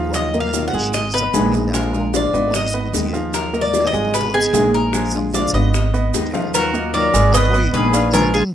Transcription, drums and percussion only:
0.14 high bongo, maracas
0.34 high bongo, maracas
0.54 high bongo, maracas
0.73 high bongo, maracas
0.94 high bongo, maracas
1.14 maracas
1.34 high bongo, low bongo, maracas
1.54 high bongo, maracas
1.74 high bongo, maracas
1.94 high bongo, maracas
2.14 high bongo, maracas
2.34 high bongo, maracas
2.54 high bongo, maracas
2.74 maracas
2.94 high bongo, low bongo, maracas
3.14 high bongo, maracas
3.34 high bongo, maracas
3.54 high bongo, maracas
3.74 high bongo, maracas
3.94 high bongo, maracas
4.14 high bongo, maracas
4.34 maracas
4.54 high bongo, low bongo, maracas
4.74 high bongo, maracas
4.93 high bongo, maracas
5.14 high bongo, maracas
5.34 high bongo, maracas
5.54 high bongo, maracas
5.74 high bongo, maracas
5.94 maracas
6.14 high bongo, maracas
6.34 low bongo, maracas
6.54 cowbell, maracas
6.74 maracas
6.94 cowbell, maracas
7.14 cowbell, maracas
7.34 cowbell, maracas
7.54 maracas
7.74 cowbell, maracas
7.94 cowbell, maracas
8.14 cowbell, maracas
8.34 maracas

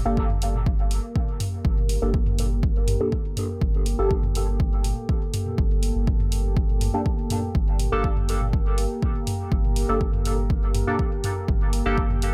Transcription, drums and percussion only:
0.17 kick
0.30 mid tom
0.42 open hi-hat
0.54 high tom
0.66 kick
0.91 open hi-hat
1.16 kick, high tom
1.40 mid tom, open hi-hat
1.65 kick
1.77 high tom
1.89 open hi-hat
2.14 kick
2.26 mid tom
2.38 open hi-hat, high tom
2.63 kick
2.88 mid tom, open hi-hat
3.00 high tom
3.12 kick
3.37 mid tom, open hi-hat
3.61 kick, high tom
3.86 open hi-hat
4.11 kick
4.23 mid tom, high tom
4.35 open hi-hat
4.60 kick
4.84 open hi-hat, high tom
5.09 kick
5.34 mid tom, open hi-hat
5.46 high tom
5.58 kick
5.83 open hi-hat
6.07 kick, high tom
6.20 mid tom
6.32 open hi-hat
6.57 kick
6.69 high tom
6.81 mid tom, open hi-hat
7.06 kick
7.30 mid tom, open hi-hat, high tom
7.55 kick
7.80 open hi-hat, high tom
8.04 kick
8.17 mid tom
8.29 open hi-hat
8.41 high tom
8.53 kick
8.78 open hi-hat
9.02 kick, high tom
9.27 mid tom, open hi-hat
9.52 kick
9.64 high tom
9.76 open hi-hat
10.01 kick
10.13 mid tom
10.25 open hi-hat, high tom
10.50 kick
10.75 mid tom, open hi-hat
10.87 high tom
10.99 kick
11.24 mid tom, open hi-hat
11.48 kick
11.73 open hi-hat
11.98 kick
12.10 mid tom, high tom
12.22 open hi-hat

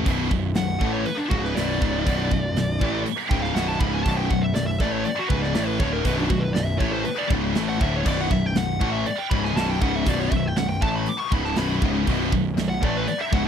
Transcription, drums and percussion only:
0.06 kick, open hi-hat
0.31 kick
0.55 snare, open hi-hat
0.81 kick
1.06 open hi-hat
1.31 kick
1.45 snare
1.57 snare, open hi-hat
1.82 kick
2.07 kick, open hi-hat
2.31 kick
2.56 snare, open hi-hat
2.81 kick
3.06 open hi-hat
3.31 kick
3.44 snare
3.56 snare, open hi-hat
3.81 kick
4.06 kick, open hi-hat
4.31 kick
4.55 snare, open hi-hat
4.80 kick
5.05 open hi-hat
5.30 kick
5.44 snare
5.55 snare, open hi-hat
5.80 kick
6.05 kick, open hi-hat
6.30 kick
6.55 snare, open hi-hat
6.80 kick
7.05 open hi-hat
7.30 kick
7.55 snare, open hi-hat
7.81 kick
8.06 kick, crash
8.31 kick
8.55 snare, open hi-hat
8.81 kick
9.06 open hi-hat
9.31 kick
9.45 snare
9.57 snare, open hi-hat
9.82 kick
10.06 kick, open hi-hat
10.32 kick
10.56 snare, open hi-hat
10.82 kick
11.06 open hi-hat
11.32 kick
11.45 snare
11.56 snare, open hi-hat
11.82 kick
12.07 kick, open hi-hat
12.32 kick
12.57 snare, open hi-hat
12.83 kick
13.08 open hi-hat
13.33 kick

